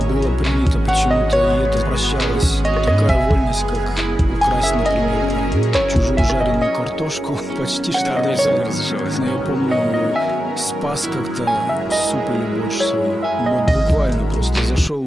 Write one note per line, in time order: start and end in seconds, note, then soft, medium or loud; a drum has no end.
0.00 0.24 G#1 loud
0.00 3.06 G#3 medium
0.00 3.06 B3 medium
0.00 1.31 F#4 loud
0.00 0.87 C#5 loud
0.00 closed hi-hat medium
0.22 0.64 B1 loud
0.22 closed hi-hat medium
0.44 1.77 C#4 medium
0.44 clap loud
0.44 closed hi-hat medium
0.66 2.39 G#1 loud
0.66 kick medium
0.66 closed hi-hat medium
0.88 1.32 C#5 medium
0.88 1.09 F#5 medium
0.88 closed hi-hat medium
1.11 1.32 D#5 medium
1.33 3.07 G#4 loud
1.33 1.74 C#5 loud
1.33 2.64 C#5 loud
1.33 closed hi-hat medium
1.77 closed hi-hat medium
1.99 closed hi-hat medium
2.21 3.09 C#4 medium
2.21 clap loud
2.21 closed hi-hat medium
2.43 2.89 G#1 loud
2.43 kick medium
2.43 closed hi-hat medium
2.65 3.09 C#5 medium
2.65 2.86 D#5 medium
2.65 closed hi-hat medium
2.77 cross-stick medium
2.87 3.08 G#2 loud
2.87 3.08 D#5 medium
2.87 cross-stick loud
3.09 3.30 F#1 loud
3.09 6.59 F#3 medium
3.09 6.59 C#4 medium
3.09 6.59 E4 medium
3.09 6.59 G#4 medium
3.09 6.59 A#4 loud
3.09 3.51 E5 loud
3.09 4.41 G#5 loud
3.09 kick loud
3.09 closed hi-hat medium
3.31 4.16 F#1 loud
3.31 kick loud
3.53 closed hi-hat medium
3.75 closed hi-hat medium
3.97 5.30 E4 loud
3.97 clap loud
3.97 closed hi-hat medium
4.19 5.53 F#1 loud
4.19 kick medium
4.19 closed hi-hat medium
4.41 4.62 G#5 medium
4.41 4.84 G#5 medium
4.41 closed hi-hat medium
4.63 4.84 E5 medium
4.85 5.27 D#5 loud
4.85 6.18 G#5 loud
4.85 closed hi-hat medium
5.30 closed hi-hat medium
5.52 5.75 A#2 loud
5.52 closed hi-hat medium
5.63 closed hi-hat medium
5.74 5.95 F#1 loud
5.74 6.62 E4 loud
5.74 6.16 C#5 loud
5.74 clap loud
5.74 closed hi-hat medium
5.96 6.17 F#1 loud
5.96 kick medium
5.96 closed hi-hat medium
6.07 closed hi-hat soft
6.17 6.60 F#1 loud
6.17 6.38 E5 medium
6.17 6.63 G#5 loud
6.17 kick medium
6.17 closed hi-hat medium
6.29 cross-stick loud
6.40 6.60 D#5 medium
6.62 10.12 G#2 medium
6.62 10.12 D#3 medium
6.62 13.64 F#3 medium
6.62 10.12 B3 medium
6.62 10.12 C#4 medium
6.62 13.64 A#4 medium
6.62 7.93 C#5 medium
6.62 7.03 D#5 loud
7.50 8.83 C#4 medium
7.94 8.38 C#5 medium
7.94 8.15 F#5 medium
8.17 8.38 D#5 medium
8.39 8.80 C#5 loud
8.39 9.70 C#5 medium
9.27 10.15 C#4 medium
9.71 10.15 C#5 medium
9.71 9.92 D#5 medium
9.93 10.14 D#5 medium
10.15 13.65 F#2 medium
10.15 13.65 G#3 medium
10.15 13.64 E4 medium
10.15 10.57 E5 loud
10.15 11.47 G#5 medium
11.03 12.36 E4 medium
11.47 11.68 G#5 medium
11.47 11.90 G#5 medium
11.69 11.90 E5 medium
11.91 12.33 D#5 loud
11.91 13.24 G#5 loud
12.79 13.68 E4 medium
12.79 13.22 C#5 medium
13.23 13.44 E5 medium
13.23 13.69 G#5 medium
13.46 13.66 D#5 medium
13.68 13.89 G#1 loud
13.68 14.88 G#3 medium
13.68 14.88 B3 medium
13.68 14.88 F#4 medium
13.68 14.09 D#5 loud
13.68 kick loud
13.68 closed hi-hat medium
13.68 crash medium
13.90 14.36 G#1 loud
13.90 kick loud
14.12 closed hi-hat medium
14.34 14.76 B1 loud
14.34 closed hi-hat medium
14.56 clap loud
14.56 closed hi-hat medium
14.78 14.88 G#1 loud
14.78 kick medium
14.78 closed hi-hat medium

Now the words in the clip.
было принято почему-то, и это прощалось, такая вольность, как украсть, например, э, чужую жареную картошку почти это что армейцам разрешалось. Но я помню, спас как-то суп или борщ свой. Вот буквально просто зашел,